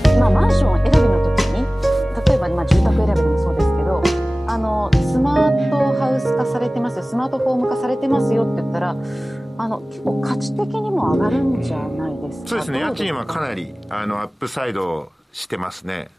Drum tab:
HH |xxxxxx|xxxxxx|------|------|
SD |---r--|---r--|------|------|
BD |o-o--o|o----o|------|------|

HH |------|
SD |------|
BD |------|